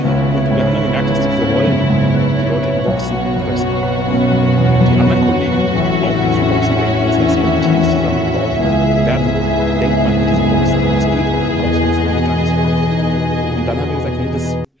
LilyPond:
<<
  \new Staff \with { instrumentName = "Violin section" } { \time 3/4 \key cis \dorian \tempo 4 = 62 cis''2.~ | cis''2. | e''2.~ | e''2. |
dis''2. | }
  \new Staff \with { instrumentName = "Violin section" } { \time 3/4 \key cis \dorian e'2. | fis'2.~ | fis'2. | gis'2.~ |
gis'2. | }
  \new Staff \with { instrumentName = "Grand piano" } { \time 3/4 \key cis \dorian cis,16 e'16 gis,16 e'16 b'16 cis'16 gis,16 fis,16 gis,16 b'16 e'16 b'16 | b,,16 fis'16 fis,16 fis'16 b'16 cis'16 fis,16 e,16 fis,16 b'16 fis'16 b'16 | a,,16 fis'16 e,16 fis'16 cis''16 e'16 e,16 dis,16 e,16 cis''16 fis'16 cis''16 | cis,16 gis'16 gis,16 gis'16 b'16 e'16 gis,16 fis,16 gis,16 b'16 gis'16 b'16 |
e,16 gis'16 b,16 gis'16 b'16 dis'16 b,16 ais,16 b,16 b'16 gis'16 b'16 | }
  \new Staff \with { instrumentName = "Harp" } { \time 3/4 \key cis \dorian <cis b b'>16 cis'16 b'16 cis'16 gis16 cis'16 b'16 cis'16 gis16 cis'16 b'16 cis'16 | b,16 cis'16 b'16 cis'16 fis16 cis'16 b'16 cis'16 fis16 cis'16 b'16 cis'16 | a,16 e'16 cis''16 e'16 e16 e'16 cis''16 e'16 e16 e'16 cis''16 e'16 | cis16 e'16 b'16 e'16 gis16 e'16 b'8 gis16 e'16 b'16 e'16 |
e16 dis'16 b'16 dis'16 b16 dis'16 b'16 dis'16 b16 dis'16 b'16 dis'16 | }
  \new Staff \with { instrumentName = "Viola section" } { \time 3/4 \key cis \dorian b2. | b2. | cis'2. | b2.~ |
b2. | }
  \new Staff \with { instrumentName = "Cello section" } { \clef bass \time 3/4 \key cis \dorian cis2. | b,2. | a,2. | cis,2. |
e,2. | }
>>